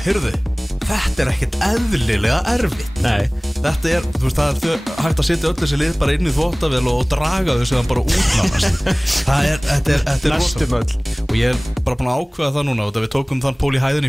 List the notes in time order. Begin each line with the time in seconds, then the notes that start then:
0.10 B1, snare, open hi-hat
0.22 B1, closed hi-hat
0.34 kick, closed hi-hat
0.46 B1, kick
0.58 B1, open hi-hat
0.70 F#1, closed hi-hat
0.82 kick, snare, closed hi-hat
1.05 B1, open hi-hat
1.17 B1, closed hi-hat
1.29 kick, closed hi-hat
1.41 C#2
1.53 C#2, open hi-hat
1.65 C#2, closed hi-hat
1.77 kick, snare, closed hi-hat
2.01 C#2, open hi-hat
2.13 C#2, closed hi-hat
2.24 kick, closed hi-hat
2.36 C#2
2.48 C#2, open hi-hat
2.60 B1, closed hi-hat
2.72 kick, snare, closed hi-hat
2.96 C#2, open hi-hat
3.08 C#2, closed hi-hat
3.20 kick, closed hi-hat
3.31 C#2
3.43 C#2, open hi-hat
3.55 C#2, closed hi-hat
3.67 kick, snare, closed hi-hat
3.91 C#2, snare, open hi-hat
4.03 C#2, closed hi-hat
4.15 kick, closed hi-hat
4.27 G#1, kick
4.39 C#2, open hi-hat
4.51 C#2, closed hi-hat
4.63 snare, closed hi-hat
4.75 snare
4.87 snare, open hi-hat
4.98 snare, closed hi-hat
5.10 kick, closed hi-hat
5.22 G#1
5.34 G#1, open hi-hat
5.46 G#1, closed hi-hat
5.58 kick, snare, closed hi-hat
5.82 G#1, open hi-hat
5.94 G#1, closed hi-hat
6.05 kick, closed hi-hat
6.17 G#1
6.29 G#1, open hi-hat
6.41 F#1, closed hi-hat
6.53 kick, snare, closed hi-hat
6.77 G#1, open hi-hat
6.89 G#1, closed hi-hat
7.01 kick, closed hi-hat
7.13 G#1
7.24 G#1, open hi-hat
7.36 G#1, closed hi-hat
7.48 kick, snare, closed hi-hat
7.72 G#1, snare, open hi-hat
7.84 G#1, closed hi-hat
7.96 kick, closed hi-hat
8.08 G#1, kick
8.20 G#1, open hi-hat
8.32 F#1, closed hi-hat
8.44 kick, snare, closed hi-hat
8.67 G#1, open hi-hat
8.79 G#1, closed hi-hat
8.91 kick, closed hi-hat
9.03 A1
9.15 A1, open hi-hat
9.27 A1, closed hi-hat
9.39 kick, snare, closed hi-hat
9.62 A1, open hi-hat
9.74 A1, closed hi-hat
9.86 kick, closed hi-hat
9.98 A1
10.10 A1, open hi-hat
10.22 E1, closed hi-hat
10.34 kick, snare, closed hi-hat
10.58 A1, open hi-hat
10.70 A1, closed hi-hat
10.82 kick, closed hi-hat
10.94 A1
11.05 A1, open hi-hat
11.17 A1, closed hi-hat
11.29 kick, snare, closed hi-hat
11.53 A1, snare, open hi-hat
11.65 A1, closed hi-hat
11.77 kick, closed hi-hat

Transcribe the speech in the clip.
Hyrðu, þetta er ekkert eðlilega erfitt. Nei, þetta er, þú veist, það er þau, hægt að setja öll þessi lið bara inn í þvóttavél og, og draga þau sem bara út nánast það er, þetta er, þetta er Næstum rosalegt. og ég er bara búin að ákveða það núna við tókum þann pól í hæðin